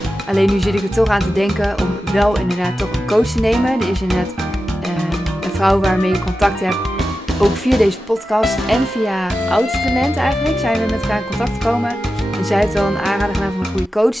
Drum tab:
CC |----------------|----------------|----------------|----------------|
RD |----------------|----------------|----------------|----------------|
HH |xxxxxxxxxxxxx-xx|xxxxxxxxxxxxxxx-|xxxxxxxxxxxxx-xx|----------------|
SD |-r-r-r--r-r-r-r-|-r-r-r--r-r-r-r-|-r-r-r--r-r-r-r-|o-oo-o----ooo---|
BD |o--oo--oo--oo--o|o--oo--oo--oo--o|o--oo--oo--oo--o|o-oo-o----ooo---|

CC |x---------------|----------------|
RD |--xxx-xxx-xxx-xx|x-xxx-xxx-xxx-xx|
HH |----------------|----------------|
SD |r--r-r--r-r-r-r-|r--r-r--r-r-r-r-|
BD |o--oo--oo--oo--o|o--oo--oo--oo--o|